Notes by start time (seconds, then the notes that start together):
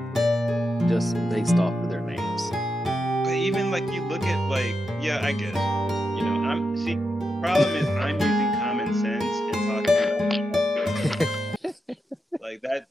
Already playing: G2 C3 C4 G4 C5
0.15 A#2 D5
0.48 G#4
0.80 F3
1.15 G#4
1.47 F3 D4
2.17 G#2 A#4
2.51 A#2 G#4
2.85 C3 G4
3.52 G3 G4
3.88 G#4
4.21 G2 A#4
4.56 C5
4.88 A#2
5.20 G#2 C5
5.53 G2 A#3 D4 G4 A#4
5.89 A#4
6.20 A#3
6.86 G2
7.21 G4
7.47 C5
7.55 D5
7.87 G2
8.20 G#3 A#3 G#4
8.53 A#3
8.86 G#3
9.20 A#4
9.52 G#3 C5
9.87 D5
10.19 G#3
10.54 D5
10.86 G#2 C5
11.20 C5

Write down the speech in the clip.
just based off of their names. But even like you look at like yeah, I guess you know I'm see the problem is I'm using common sense and talking about like that.